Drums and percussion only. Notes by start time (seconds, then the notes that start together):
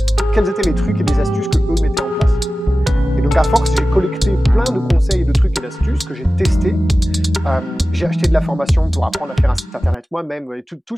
0.08 closed hi-hat
0.18 cross-stick, closed hi-hat
0.63 closed hi-hat
1.08 kick, closed hi-hat
1.53 kick, closed hi-hat
1.77 closed hi-hat
1.97 cross-stick, closed hi-hat
2.21 kick
2.42 closed hi-hat
2.87 kick, closed hi-hat
3.32 kick, closed hi-hat
3.44 closed hi-hat
3.56 closed hi-hat
3.66 closed hi-hat
3.76 cross-stick, closed hi-hat
4.22 closed hi-hat
4.46 kick
4.66 closed hi-hat
4.90 kick
5.11 closed hi-hat
5.35 kick, closed hi-hat
5.56 cross-stick, closed hi-hat
6.00 closed hi-hat
6.45 kick, closed hi-hat
6.90 kick, closed hi-hat
7.02 closed hi-hat
7.14 closed hi-hat
7.24 closed hi-hat
7.35 cross-stick, closed hi-hat
7.80 closed hi-hat
8.24 kick, closed hi-hat
8.69 kick, closed hi-hat
8.93 closed hi-hat
9.14 cross-stick, closed hi-hat
9.38 kick
9.58 closed hi-hat